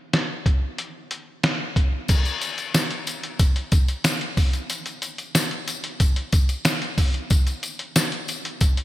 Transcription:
0.13 snare medium
0.13 closed hi-hat medium
0.46 kick medium
0.46 closed hi-hat medium
0.78 closed hi-hat medium
1.11 closed hi-hat medium
1.43 snare loud
1.43 closed hi-hat medium
1.76 kick medium
1.76 closed hi-hat medium
2.08 kick loud
2.08 closed hi-hat medium
2.08 crash medium
2.08 tambourine soft
2.25 closed hi-hat soft
2.25 tambourine soft
2.41 closed hi-hat medium
2.41 tambourine soft
2.58 closed hi-hat soft
2.58 tambourine soft
2.74 snare loud
2.74 closed hi-hat medium
2.74 tambourine medium
2.91 closed hi-hat soft
3.07 closed hi-hat medium
3.07 tambourine soft
3.23 closed hi-hat medium
3.39 kick medium
3.39 closed hi-hat medium
3.39 tambourine medium
3.56 closed hi-hat medium
3.72 kick medium
3.72 closed hi-hat medium
3.72 tambourine soft
3.88 closed hi-hat medium
3.88 tambourine soft
4.04 snare loud
4.04 closed hi-hat medium
4.04 tambourine medium
4.21 closed hi-hat soft
4.37 kick loud
4.37 open hi-hat medium
4.37 tambourine soft
4.53 closed hi-hat medium
4.53 tambourine soft
4.70 closed hi-hat medium
4.70 tambourine medium
4.86 closed hi-hat soft
4.86 tambourine soft
5.02 closed hi-hat medium
5.02 tambourine soft
5.18 closed hi-hat soft
5.18 tambourine soft
5.35 snare loud
5.35 closed hi-hat medium
5.35 tambourine medium
5.51 closed hi-hat soft
5.68 closed hi-hat medium
5.68 tambourine soft
5.84 closed hi-hat medium
6.00 kick medium
6.00 closed hi-hat medium
6.00 tambourine medium
6.16 closed hi-hat medium
6.32 kick medium
6.32 closed hi-hat medium
6.32 tambourine soft
6.49 closed hi-hat medium
6.49 tambourine soft
6.65 snare loud
6.65 closed hi-hat loud
6.65 tambourine medium
6.82 closed hi-hat soft
6.98 kick medium
6.98 open hi-hat medium
6.98 tambourine soft
7.14 closed hi-hat medium
7.30 kick loud
7.30 closed hi-hat medium
7.30 tambourine medium
7.47 closed hi-hat soft
7.47 tambourine soft
7.63 closed hi-hat medium
7.63 tambourine soft
7.79 closed hi-hat soft
7.96 snare loud
7.96 closed hi-hat medium
7.96 tambourine medium
8.12 closed hi-hat soft
8.28 closed hi-hat medium
8.28 tambourine soft
8.45 closed hi-hat medium
8.61 kick medium
8.61 closed hi-hat medium
8.61 tambourine medium
8.77 closed hi-hat medium

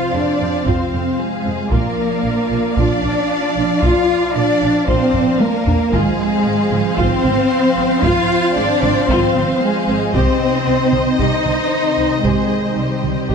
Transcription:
0.00 1.67 C3 medium
0.00 1.67 F3 medium
0.00 1.67 C4 medium
0.00 1.68 C4 medium
0.00 0.13 F4 medium
0.00 0.14 F4 medium
0.00 1.67 F4 medium
0.00 1.68 C5 soft
0.00 0.12 F5 medium
0.00 1.67 F5 soft
0.00 1.67 F5 medium
0.13 0.21 F2 soft
0.13 0.21 G#3 soft
0.13 0.66 D4 medium
0.13 0.66 D5 medium
0.40 0.48 F2 soft
0.40 0.49 C4 soft
0.66 0.74 F2 medium
0.66 1.19 C4 medium
0.66 0.91 F4 medium
0.66 1.19 C5 medium
0.66 taiko medium
0.92 1.00 F2 soft
0.92 1.00 C4 soft
1.19 1.72 G#3 medium
1.19 1.72 G#4 medium
1.45 1.53 F2 soft
1.45 1.53 C4 soft
1.71 1.79 A#1 medium
1.71 5.75 F3 medium
1.71 5.92 F3 medium
1.71 2.75 A#3 medium
1.71 5.75 D4 medium
1.71 5.93 D4 medium
1.71 1.96 F4 medium
1.71 5.89 F4 medium
1.71 2.77 A#4 medium
1.71 5.89 D5 medium
1.71 5.89 F5 medium
1.71 taiko medium
2.24 2.32 A#1 soft
2.24 2.32 A#3 soft
2.51 2.59 A#1 soft
2.51 2.59 D4 soft
2.77 2.85 A#1 medium
2.77 3.82 D4 medium
2.77 3.83 D4 medium
2.77 3.02 F4 medium
2.77 3.80 D5 medium
2.77 taiko medium
3.04 3.12 A#1 soft
3.04 3.12 D4 medium
3.56 3.64 A#1 soft
3.56 3.65 D4 medium
3.82 3.91 A#1 medium
3.82 4.34 F4 medium
3.82 4.35 F4 medium
3.82 4.07 F4 medium
3.82 4.35 F5 medium
3.82 taiko medium
4.34 4.43 A#1 medium
4.34 4.43 A#3 medium
4.34 4.86 D4 medium
4.34 4.88 D4 medium
4.34 4.86 D5 medium
4.61 4.69 A#1 medium
4.61 4.69 D4 medium
4.87 4.96 A#1 medium
4.87 5.40 C4 medium
4.87 5.40 C4 loud
4.87 5.12 F4 medium
4.87 5.39 C5 medium
4.87 taiko medium
5.14 5.22 A#1 medium
5.14 5.23 D4 medium
5.14 taiko low-mid medium
5.40 5.93 A#3 medium
5.40 5.77 A#3 medium
5.40 5.93 A#4 medium
5.40 taiko high medium
5.66 5.74 A#1 medium
5.66 5.74 D4 medium
5.66 taiko low medium
5.92 6.01 G#1 medium
5.92 10.10 F3 medium
5.92 6.98 G#3 medium
5.92 6.96 G#3 medium
5.92 10.10 C4 medium
5.92 10.13 C4 medium
5.92 6.17 F4 medium
5.92 10.10 F4 medium
5.92 6.98 G#4 medium
5.92 10.10 C5 medium
5.92 10.13 C5 medium
5.92 10.09 F5 medium
5.92 taiko medium
6.45 6.53 G#1 medium
6.45 6.53 G#3 medium
6.72 6.80 G#1 medium
6.72 6.80 C4 medium
6.72 taiko mid soft
6.97 7.07 G#1 medium
6.97 8.03 C4 medium
6.97 8.03 C4 loud
6.97 7.22 F4 medium
6.97 8.03 C5 medium
6.97 taiko medium
7.24 7.32 G#1 medium
7.24 7.32 C4 medium
7.24 taiko mid soft
7.77 7.85 G#1 medium
7.77 7.86 C4 medium
8.03 8.12 G#1 medium
8.03 8.55 F4 loud
8.03 8.56 F4 loud
8.03 8.28 F4 medium
8.03 8.55 F5 loud
8.03 taiko medium
8.55 8.64 G#1 medium
8.55 8.65 G#3 medium
8.55 9.09 D4 medium
8.55 9.08 D4 loud
8.55 9.08 D5 medium
8.83 8.91 G#1 medium
8.83 8.91 C4 medium
8.83 taiko mid soft
9.08 9.17 G#1 medium
9.08 9.61 C4 medium
9.08 9.34 F4 medium
9.08 9.61 C5 medium
9.08 taiko medium
9.35 9.43 G#1 medium
9.35 9.44 C4 medium
9.35 taiko mid soft
9.60 10.13 G#3 medium
9.60 10.14 G#3 medium
9.60 10.14 G#4 medium
9.88 9.96 G#1 medium
9.88 9.96 C4 medium
10.13 10.22 C2 medium
10.13 13.35 C3 medium
10.13 13.35 D#3 medium
10.13 11.19 C4 medium
10.13 11.19 C4 loud
10.13 13.35 C4 medium
10.13 13.35 D#4 medium
10.13 10.39 G4 medium
10.13 11.17 C5 medium
10.13 13.35 C5 medium
10.13 13.35 D#5 medium
10.13 taiko medium
10.66 10.74 C2 soft
10.66 10.74 C4 medium
10.93 11.01 C2 soft
10.93 11.01 D#4 soft
10.93 taiko mid soft
11.18 11.27 C2 medium
11.18 12.24 D#4 medium
11.18 11.43 G4 medium
11.18 12.24 D#5 medium
11.18 taiko medium
11.45 11.53 C2 soft
11.45 11.54 D#4 soft
11.45 taiko mid soft
11.98 12.06 C2 soft
11.98 12.06 D#4 soft
12.23 12.32 C2 medium
12.23 12.76 G#3 medium
12.23 12.49 G4 medium
12.23 12.77 G#4 medium
12.23 taiko medium
12.76 12.85 C2 soft
12.76 13.35 G3 medium
12.76 13.35 G3 soft
12.76 12.86 C4 soft
12.76 13.35 G4 soft
13.04 13.12 C2 soft
13.04 13.12 D#4 soft
13.04 taiko mid soft
13.29 13.35 C2 medium
13.29 13.35 G4 medium
13.29 taiko medium

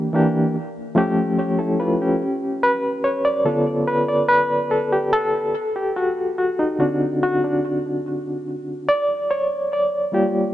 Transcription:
0.00 0.13 E3 loud
0.00 0.14 A#3 loud
0.00 0.15 D4 medium
0.00 0.16 G4 loud
0.13 0.55 E3 medium
0.13 0.55 A#3 medium
0.13 0.55 D4 medium
0.13 0.56 G4 medium
0.95 1.48 F3 medium
0.95 1.48 A3 medium
0.95 1.38 C#4 medium
0.95 1.38 G4 loud
1.39 1.58 G4 medium
1.39 1.58 C#5 medium
1.59 1.79 E4 medium
1.59 1.78 A4 medium
1.80 2.00 F4 medium
1.80 1.99 B4 medium
2.02 2.41 C#4 medium
2.02 2.41 G4 medium
2.63 2.82 B4 loud
3.04 3.26 C#5 medium
3.25 3.34 D5 loud
3.45 4.66 D3 soft
3.45 4.67 B3 medium
3.45 4.67 F4 medium
3.45 3.64 A4 medium
3.87 4.09 B4 medium
4.09 4.30 D5 medium
4.29 4.47 B4 loud
4.71 4.80 A4 medium
4.92 5.13 G4 medium
5.13 5.71 A4 medium
5.76 5.97 G4 medium
5.96 6.37 F#4 medium
6.38 6.59 F#4 medium
6.59 6.80 D#4 medium
6.78 8.00 D3 soft
6.78 8.00 C4 medium
6.78 7.23 D4 medium
6.78 7.22 F#4 medium
7.23 7.43 F#4 medium
7.44 7.82 D4 medium
8.89 9.07 D5 loud
9.31 9.72 C#5 medium
9.73 10.15 D5 medium
10.12 10.54 G3 medium
10.12 10.54 A#3 soft
10.12 10.54 F4 medium
10.12 10.54 G4 medium

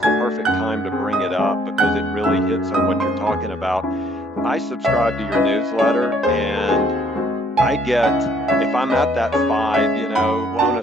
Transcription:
0.03 0.43 A3 medium
0.03 0.43 D4 medium
0.03 0.43 F#4 medium
0.03 0.43 G#5 medium
0.03 0.45 G#6 medium
0.45 0.90 F#2 medium
0.45 1.11 F#5 medium
0.45 1.14 F#6 medium
0.92 1.35 C4 medium
0.92 1.35 G#4 medium
1.13 1.36 D#5 medium
1.13 1.37 D#6 medium
1.39 1.78 G#3 medium
1.39 1.78 C4 medium
1.39 1.78 G#4 medium
1.78 2.25 E2 medium
1.78 2.22 G#3 soft
1.78 2.22 C#4 soft
1.78 2.22 F#5 medium
1.78 2.25 F#6 loud
1.82 2.23 G#4 soft
2.24 2.75 F#2 medium
2.24 2.72 F#3 soft
2.24 2.72 C#4 soft
2.24 2.73 A4 soft
2.24 2.72 E5 medium
2.24 2.75 E6 medium
2.74 3.27 F#2 medium
2.74 3.24 G#3 soft
2.74 3.25 C4 soft
2.74 3.25 D#4 soft
2.74 3.00 D#5 medium
2.74 3.01 D#6 medium
3.00 3.26 C5 medium
3.00 3.27 C6 medium
3.27 3.82 E2 medium
3.27 4.32 G#4 soft
3.27 4.36 G#5 medium
3.83 4.33 C#4 soft
3.83 4.33 E4 soft
4.36 4.83 G#3 soft
4.36 4.83 C#4 soft
4.36 4.83 E4 soft
4.85 5.33 C#2 medium
4.85 5.30 C#5 medium
4.85 5.33 E5 medium
5.32 5.78 C#4 medium
5.32 5.78 E4 medium
5.32 5.78 B4 medium
5.32 5.80 D#5 loud
5.79 6.21 G#3 soft
5.79 6.21 C#4 soft
5.79 6.21 E4 soft
5.79 6.01 G#4 medium
5.79 6.02 C#5 medium
6.02 6.14 D#5 medium
6.12 6.24 C#5 medium
6.23 6.69 D#2 medium
6.23 6.56 G#4 medium
6.23 6.58 C5 medium
6.57 6.69 A4 medium
6.69 7.12 C4 medium
6.69 7.34 D#4 medium
6.69 7.12 F#4 medium
6.69 7.37 G#4 medium
7.16 7.55 G#3 soft
7.16 7.56 C4 soft
7.16 7.56 F#4 soft
7.57 8.04 C#2 medium
7.57 8.02 E5 medium
7.57 8.04 G#5 medium
8.03 8.46 C#4 medium
8.03 8.46 E4 medium
8.03 8.46 D#5 medium
8.03 8.49 F#5 medium
8.48 8.87 G#3 soft
8.48 8.88 C#4 soft
8.48 8.88 E4 medium
8.48 8.88 C#5 medium
8.48 8.90 E5 medium
8.90 9.33 E2 medium
8.90 9.30 B4 medium
8.90 9.33 D#5 medium
9.32 9.73 C#4 medium
9.32 9.73 G#4 medium
9.32 9.74 C#5 medium
9.74 10.13 G#3 soft
9.74 10.14 C#4 soft
9.74 10.14 G#4 medium
9.74 10.14 C#5 medium
9.74 10.16 E5 medium
10.15 10.59 F#2 medium
10.15 10.57 F#5 medium
10.15 10.60 B5 loud
10.59 10.81 D4 medium
10.59 10.81 F#4 medium
10.59 10.81 F#5 medium
10.59 10.81 A5 medium

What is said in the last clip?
the perfect time to bring it up because it really hits on what you're talking about. I subscribe to your newsletter and I get if I'm at that five, you know, on a